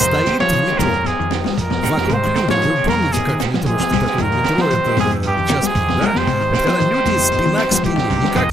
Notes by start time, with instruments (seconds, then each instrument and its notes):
0.00 fingered electric bass F2, bass trombone C3, clean electric guitar C3, trombone D#3, tonewheel organ F3 A#3 D#4 A#4, trumpet C5, kick, snare, closed hi-hat, shekere
0.14 clean electric guitar D#3, closed hi-hat, shekere
0.26 clean electric guitar D#3 G#3 C4 G4, kick, snare, closed hi-hat, shekere
0.40 bass trombone C#3, trombone F3, fingered electric bass F3, clean electric guitar G3, trumpet C#5, snare, closed hi-hat, high conga, shekere
0.53 clean electric guitar D#3, closed hi-hat, shekere
0.66 tonewheel organ F3 A#3 D#4 G4, clean electric guitar G#3 C4 G4, snare, shekere
0.78 fingered electric bass F2, bass trombone A#2, clean electric guitar C3 D#3 G#3 G4, trombone C#3, trumpet A#4, muted clean electric guitar stroke, kick, snare, open hi-hat, high conga, low conga, shekere
0.93 closed hi-hat, shekere
1.05 bass trombone G#2, trombone C3, trumpet G#4, snare, closed hi-hat, high conga, shekere
1.19 fingered electric bass F2, clean electric guitar D#3, shekere
1.31 clean electric guitar D#3 C4 G4, tonewheel organ F3 A#3 D#4 G4, muted clean electric guitar stroke, snare, closed hi-hat, high conga, shekere
1.44 clean electric guitar G3, snare, closed hi-hat, low conga, shekere
1.57 fingered electric bass F2, bass trombone A#2, kick, closed hi-hat, shekere
1.61 trombone D#3, trumpet A#4
1.70 clean electric guitar F3, kick, snare, high conga, shekere
1.83 clean electric guitar D#3 G3 G#3 C4 G4, tonewheel organ F3 A#3 D#4 G4, kick, snare, closed hi-hat, low conga, shekere
1.97 fingered electric bass F2, clean electric guitar G#3 C4 G4, snare, shekere
2.10 fingered electric bass G#2, bass trombone C3, clean electric guitar C3, trombone D#3, trumpet C5, kick, closed hi-hat, shekere
2.23 clean electric guitar D#3, closed hi-hat, shekere
2.36 clean electric guitar D#3 G#3 C4 G4, kick, snare, closed hi-hat, shekere
2.48 bass trombone C#3, tonewheel organ F3 A#3 D#4 G4, trombone F3, fingered electric bass F3, clean electric guitar G3, trumpet C#5, snare, high conga, shekere
2.62 clean electric guitar D#3, closed hi-hat, shekere
2.75 clean electric guitar G#3 C4 G4, closed hi-hat, shekere
2.88 fingered electric bass F2, bass trombone A#2, clean electric guitar C3 D#3 G#3 C4 G4, trombone C#3, trumpet A#4, kick, open hi-hat, high conga, low conga, shekere
3.02 tonewheel organ F3 A#3 D#4 G4, closed hi-hat, shekere
3.12 bass trombone G#2, trombone C3, trumpet G#4, closed hi-hat, high conga, shekere
3.28 fingered electric bass D#3, closed hi-hat, shekere
3.40 clean electric guitar D#3 G#3 C4 G4, snare, closed hi-hat, high conga, shekere
3.54 fingered electric bass F3, clean electric guitar G3, snare, closed hi-hat, shekere
3.66 bass trombone G#2, trombone C3, tonewheel organ F3 A#3 D#4 G4, trumpet G#4, kick, closed hi-hat, shekere
3.80 clean electric guitar F3, muted fingered electric bass stroke, kick, snare, closed hi-hat, high conga, shekere
3.92 fingered electric bass C2, clean electric guitar D#3 G3 G#3 C4 G4, kick, snare, open hi-hat, low conga, shekere
4.06 clean electric guitar G#3 C4 G4, snare, closed hi-hat, shekere
4.18 fingered electric bass F2, bass trombone A#2, clean electric guitar C3, trombone D#3, tonewheel organ F3 A#3 D#4 G4, trumpet A#4, kick, closed hi-hat, shekere
4.32 clean electric guitar D#3, closed hi-hat, shekere
4.44 clean electric guitar D#3 G#3 C4 G4, kick, snare, closed hi-hat, shekere
4.58 bass trombone C3, trombone D#3, fingered electric bass F3, clean electric guitar G3, trumpet C5, snare, closed hi-hat, high conga, shekere
4.70 clean electric guitar D#3, closed hi-hat, shekere
4.83 tonewheel organ F3 A#3 D#4 G4, clean electric guitar G#3 C4 G4, shekere
4.97 fingered electric bass F2, bass trombone G#2, clean electric guitar C3 D#3 G#3 C4 G4, trombone C3, trumpet G#4, kick, open hi-hat, high conga, low conga, shekere
5.11 closed hi-hat, shekere
5.23 bass trombone G2, trombone C3, closed hi-hat, shekere
5.27 trumpet G4
5.37 fingered electric bass F2, clean electric guitar D#3, shekere
5.48 clean electric guitar D#3 G#3 C4 G4, tonewheel organ F3 A#3 D#4 G4, snare, closed hi-hat, high conga, shekere
5.62 bass trombone G#2, trombone C3, clean electric guitar G3, trumpet G#4, snare, closed hi-hat, low conga, shekere
5.75 fingered electric bass F2, kick, closed hi-hat, shekere
5.89 clean electric guitar F3, kick, snare, high conga, shekere
6.01 bass trombone A#2, trombone C#3, clean electric guitar D#3 G3 G#3 C4 G4, tonewheel organ F3 A#3 D#4 G4, kick, closed hi-hat, low conga, shekere
6.06 trumpet A#4
6.14 fingered electric bass F2, bass trombone C3, trombone D#3, clean electric guitar G#3 C4 G4, trumpet C5, snare, high conga, shekere
6.27 fingered electric bass G#2, clean electric guitar C3, kick, snare, closed hi-hat, shekere
6.41 clean electric guitar D#3, closed hi-hat, shekere
6.53 clean electric guitar D#3 G#3 C4 G4, kick, snare, closed hi-hat, shekere
6.65 tonewheel organ F3 A#3 D#4 A#4, fingered electric bass F3, clean electric guitar G3, snare, high conga, shekere
6.80 clean electric guitar D#3, closed hi-hat, shekere
6.93 clean electric guitar G#3 C4 G4, snare, closed hi-hat, shekere
7.05 fingered electric bass F2, clean electric guitar C3 D#3 G#3 C4 G4, kick, open hi-hat, high conga, low conga, shekere
7.18 tonewheel organ F3 A#3 D#4 G4, closed hi-hat, shekere
7.32 closed hi-hat, high conga, shekere
7.45 clean electric guitar D#3, fingered electric bass D#3, closed hi-hat, high conga, shekere
7.58 clean electric guitar D#3 G#3 C4 G4, snare, closed hi-hat, high conga, shekere
7.71 fingered electric bass F3, clean electric guitar G3, snare, closed hi-hat, low conga, shekere
7.83 bass trombone G2, trombone C3, tonewheel organ F3 A#3 D#4 G4, trumpet G4, kick, closed hi-hat, low conga, shekere
7.96 clean electric guitar F3, muted fingered electric bass stroke, kick, snare, closed hi-hat, low conga, shekere
8.10 fingered electric bass C2, clean electric guitar D#3 G3 G#3 C4 G4, kick, open hi-hat, shekere
8.22 clean electric guitar G#3 G4, muted clean electric guitar stroke, snare, closed hi-hat, low conga
8.26 shekere
8.35 fingered electric bass F2, clean electric guitar C3 D#3 G#3 C4 F4, bass trombone D#3, tonewheel organ F3 A#3 D#4 G4, trombone G#3, trumpet D#5, kick, snare, closed hi-hat, shekere